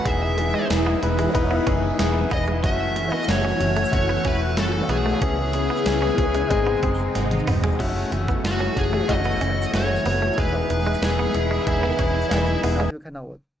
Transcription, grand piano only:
\new Staff \with { instrumentName = "Grand piano" } { \time 4/4 \key fis \dorian \tempo 4 = 93 << { r1 | r1 | r2. <bis' fis''>16 <gis' dis''>16 <fis' bis'>16 <dis' gis'>16~ | <dis' gis'>16 r2. r8. |
r1 | } \\ { <b dis' e' gis'>8 <b dis' e' gis'>8 <b dis' e' gis'>8 <b dis' e' b'>8 <b dis' e' b'>8 <b dis' e' gis'>8 <b dis' e' gis'>8 <b dis' e' gis'>8 | <a cis' e' fis'>8 <a cis' e' fis'>8 <a cis' e' fis'>8 <a cis' e' fis'>8 <a cis' e' fis'>8 <a cis' e' fis'>8 <a cis' e' fis'>8 <a cis' e' fis'>8 | <b cis' e' gis'>8 <b cis' e' gis'>8 <b cis' e' gis'>8 <b cis' e' gis'>8 <gis bis dis' gis'>8 <gis bis dis' gis'>8 r4 | <a cis' e' fis'>8 <a cis' e' fis'>8 <a cis' e' fis'>8 <a cis' e' fis'>8 <a cis' e' fis'>8 <a cis' e' fis'>8 <a cis' e' fis'>8 <a cis' e' fis'>8 |
<b dis' e' gis'>8 <b dis' e' gis'>8 <b dis' e' gis'>8 <b dis' e' gis'>8 <b dis' e' gis'>8 <b dis' e' gis'>8 <b dis' e' gis'>8 <b dis' e' gis'>8 | } >> }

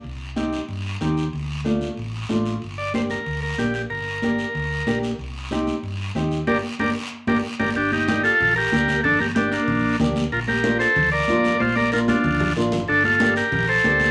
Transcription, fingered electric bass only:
\new Staff \with { instrumentName = "Fingered electric bass" } { \clef bass \time 4/4 \key g \minor \tempo 4 = 187 c,2 g,4 ees,4 | d,2 a,,4 a,,4 | g,,2 d,4 bes,,4 | g,,2 d,4 bes,,4 |
c,2 g,4 ees,4 | g,,8 r8 g,,8 r4 g,,8 r8 g,,8 | g,,2 bes,,4 d,4 | g,,2 bes,,4 d,4 |
bes,,2 d,4 f,4 | bes,,2 d,4 a,,8 g,,8 | g,,2 bes,,4 d,4 | }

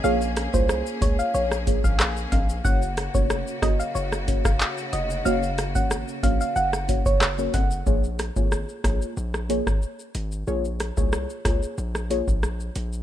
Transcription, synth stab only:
\new Staff \with { instrumentName = "Synth stab" } { \time 4/4 \key bes \minor \tempo 4 = 92 <bes f' aes' des''>16 r8 <bes f' aes' des''>8. <bes f' aes' des''>8 r8 <bes f' aes' des''>16 r4 r16 | <bes des' ges' des''>16 r8 <bes des' ges' des''>8. <bes des' ges' des''>8 r8 <bes des' ges' des''>16 r4 r16 | <bes des' ges' des''>16 r8 <bes des' ges' des''>8. <bes des' ges' des''>8 r8 <bes des' ges' des''>16 r8 <bes des' ges' des''>16 r8 | <bes f' aes' des''>16 r8 <bes f' aes' des''>8. <bes f' aes' des''>8 r8 <bes f' aes' des''>16 r4 r16 |
<bes f' aes' des''>16 r8 <bes f' aes' des''>8. <bes f' aes' des''>8 r8 <bes f' aes' des''>16 r4 r16 | }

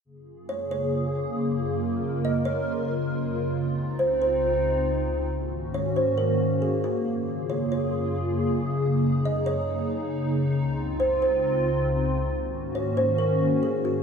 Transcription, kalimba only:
\new Staff \with { instrumentName = "Kalimba" } { \time 4/4 \key ges \lydian \tempo 4 = 137 r4 des''8 des''2~ des''8 | r4 ees''8 des''4. r4 | r4 c''8 c''2~ c''8 | r4 des''8 c''8 bes'4 aes'8 ges'8 |
r4 des''8 des''2~ des''8 | r4 ees''8 des''4. r4 | r4 c''8 c''2~ c''8 | r4 des''8 c''8 bes'4 aes'8 ges'8 | }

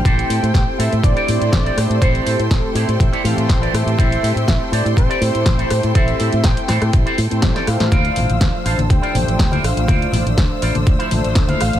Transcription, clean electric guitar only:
\new Staff \with { instrumentName = "Clean electric guitar" } { \time 4/4 \key a \phrygian \tempo 4 = 122 << { r1 | r4. d''8 e''8 f''8 g''8 a''8 | r1 | r1 |
r1 | r1 | } \\ { <e' g' a' c''>8. r8. <e' g' a' c''>16 r8 <e' g' a' d''>16 r8. <e' g' a' d''>16 r8 | <e' g' a' c''>8. r8. <e' g' a' c''>16 r8 <e' g' a' d''>16 r8. <e' g' a' d''>16 r8 | <e' g' a' c''>8. r8. <e' g' a' c''>16 r8 <e' g' a' d''>16 r8. <e' g' a' c''>16 r8 | <e' g' a' c''>8. r8. <e' g' a' c''>16 r8 <e' g' a' c''>16 r8. <e' g' a' d''>16 r8 |
<e' f' c'' d''>8. r8. <e' f' c'' f''>16 r8 <e' f' c'' d''>16 r8. <e' f' c'' d''>16 r8 | <e' f' c'' d''>8. r8. <e' f' c'' d''>16 r8 <e' f' c'' e''>16 r8. <e' f' c'' f''>16 r8 | } >> }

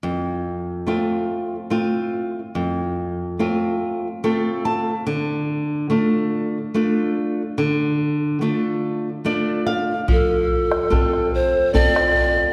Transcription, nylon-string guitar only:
\new Staff \with { instrumentName = "Nylon-string guitar" } { \time 3/4 \key f \major \tempo 4 = 72 << { r2. | r2 a'8 a''8 | r2. | r2 d''8 f''8 |
r2. | } \\ { f,4 <a c' f'>4 <a c' f'>4 | f,4 <a c' f'>4 <a c' f'>4 | d4 <a d' f'>4 <a d' f'>4 | d4 <a d' f'>4 <a d' f'>4 |
f4 <c' f' a'>4 <c' f' a'>4 | } >> }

